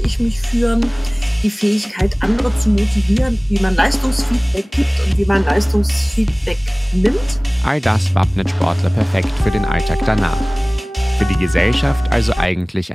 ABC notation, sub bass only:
X:1
M:4/4
L:1/16
Q:"Swing 16ths" 1/4=77
K:Edor
V:1 name="Sub bass" clef=bass
E,,,6 A,,, z3 E,,,2 B,,,4 | F,,,6 B,,, z C,,6- C,, F,,,- | F,,,6 B,,, z F,,6- F,, F,,, | E,,,6 A,,, z B,,,6- B,,, E,,, |]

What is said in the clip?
ich mich führen? Die Fähigkeit, andere zu motivieren, wie man Leistungsfeedback gibt und wie man Leistungsfeedback nimmt. All das wappnet Sportler perfekt für den Alltag danach. Für die Gesellschaft also eigentlich